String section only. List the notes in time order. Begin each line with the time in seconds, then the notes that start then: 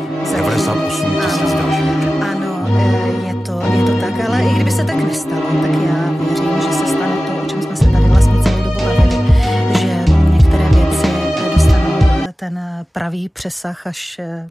0.07 D#3 C#4 E4 G4
1.02 D#3 C#4 E4 G4
2.63 G#2 F#3 B3 A#4
3.61 G#2 F#3 B3 A#4
4.25 G#2 F#3 B3 A#4
4.90 D#3 C#4 E4 G4
5.23 D#3 C#4 E4 G4
6.18 D#3 C#4 E4 G4
7.79 G#2 F#3 B3 A#4
8.77 G#2 F#3 B3 A#4
9.42 G#2 F#3 B3 A#4
10.07 D#3 C#4 E4 G4
10.40 D#3 C#4 E4 G4
11.34 D#3 C#4 E4 G4